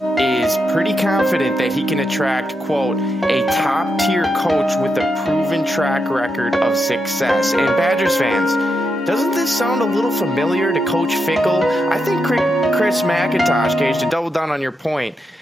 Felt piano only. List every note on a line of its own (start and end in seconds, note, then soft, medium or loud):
0.00 0.14 D#5 medium
0.17 0.44 F5 loud
0.43 1.22 D#5 loud
1.19 1.67 C5 medium
3.23 3.49 C#5 medium
3.48 3.96 G5 loud
3.99 4.23 F5 medium
4.24 4.51 G5 loud
4.50 5.03 D#5 loud
5.00 5.27 F5 medium
5.26 6.24 D#5 medium
6.53 7.26 C#5 loud
7.29 7.56 C5 loud
7.54 7.68 A#4 medium
7.67 8.07 C#5 loud
8.05 8.30 C5 loud
8.31 10.82 A#4 medium
11.36 11.63 D#5 loud
11.61 12.41 B4 medium
12.38 12.65 C#5 loud
12.63 13.42 D#5 loud
13.39 13.66 F5 loud
13.65 14.11 D#5 loud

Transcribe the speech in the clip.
is pretty confident that he can attract, quote, a top tier coach with a proven track record of success. And Badgers fans, doesn't this sound a little familiar to Coach Fickell? I think Chris McIntosh, KJ, to double down on your point,